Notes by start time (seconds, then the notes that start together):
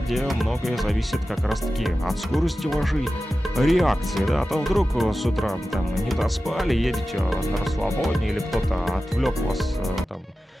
Already playing: D#1 D#3 A#3 D#4 F#4 C#5 F5
0.06 shaker
0.16 high conga, shaker
0.30 D#2, djembe slap, high conga, shaker
0.41 kick, cross-stick, mid tom, shaker
0.55 shaker
0.64 high conga, low conga, shaker
0.78 D#1, cross-stick, djembe slap, djembe tone, shaker
0.89 kick, shaker
1.03 djembe tone
1.13 C#2, kick, cross-stick, high conga, shaker
1.27 shaker
1.37 kick, shaker
1.51 D#1, cross-stick, high conga, shaker
1.62 A#3 D#4 F#4 C#5, shaker
1.76 shaker
1.85 D#1 G#3 B3 D#4 G#4 A#4 B4 D#5, kick, cross-stick, djembe tone, shaker
2.00 shaker
2.10 high conga, shaker
2.23 D#2, djembe slap, high conga, djembe tone, shaker
2.34 kick, cross-stick, mid tom, shaker
2.48 shaker
2.58 mid tom, high conga, shaker
2.72 D#1, cross-stick, djembe slap, djembe tone, shaker
2.83 kick, mid tom, high conga, shaker
2.96 djembe tone
3.07 C#2, cross-stick, low conga, shaker
3.21 shaker
3.31 kick, shaker
3.45 D#1, cross-stick, shaker
3.55 B3 D#4 G#4 D#5, shaker
3.69 djembe slap, shaker
3.79 D#1 B3 D#4 G#4 D#5, kick, cross-stick, djembe tone, low conga, shaker
3.93 shaker
4.03 high conga, shaker
4.17 D#2, djembe slap, high conga, djembe tone, shaker
4.28 kick, cross-stick, mid tom, shaker
4.42 shaker
4.52 high conga, low conga, shaker
4.66 D#1, cross-stick, djembe slap, djembe tone, shaker
4.76 kick, shaker
4.90 djembe tone, shaker
5.00 C#2 B3 D#4 G#4 D#5, kick, cross-stick, high conga, shaker
5.14 B3 D#4 G#4 D#5, shaker
5.25 kick, shaker
5.38 D#2, cross-stick, high conga, shaker
5.49 shaker
5.63 shaker
5.73 D#1 D#3 A#3 D#4 F#4 C#5 F5, kick, cross-stick, djembe tone, shaker
5.87 shaker
5.97 A#4, high conga, shaker
6.11 D#2, djembe slap, djembe tone, high conga, shaker
6.21 A#4, kick, cross-stick, mid tom, shaker
6.35 shaker
6.45 C#5, mid tom, high conga, shaker
6.60 D#1 A#4, cross-stick, djembe slap, djembe tone, shaker
6.70 kick, mid tom, high conga, shaker
6.84 A#4, djembe tone
6.93 C#2, cross-stick, low conga, shaker
7.08 A#4, shaker
7.18 D#4, kick, shaker
7.32 D#1, cross-stick, shaker
7.42 A#3 D#4 F#4 A#4 C#5, shaker
7.57 djembe slap, shaker
7.66 D#1 A#3 D#4 F#4 A#4 C#5, kick, cross-stick, djembe tone, low conga, shaker
7.81 shaker
7.91 C#5, high conga, shaker
8.04 D#2 A#4, djembe slap, high conga, shaker
8.15 kick, cross-stick, mid tom, shaker
8.29 A#4, shaker
8.39 high conga, low conga, shaker
8.53 D#1 A#4, cross-stick, djembe slap, djembe tone, shaker
8.63 D#4, kick, shaker
8.78 djembe tone
8.87 C#2 A#4, kick, cross-stick, high conga, shaker
9.02 shaker
9.12 A#4, kick, shaker
9.25 D#1, cross-stick, high conga, shaker
9.36 A#3 D#4 F#4 C#5, shaker
9.50 A#4, shaker
9.60 D#1 G#3 B3 D#4 G#4 A#4 B4 D#5, kick, cross-stick, djembe tone, shaker
9.74 D#5, shaker
9.84 high conga, shaker
9.98 D#2 D#5, djembe slap, djembe tone, high conga, shaker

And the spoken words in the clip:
где многое зависит как раз-таки от скорости вашей реакции, да, а то вдруг с утра там не доспали, едете на расслабоне или кто-то отвлек вас там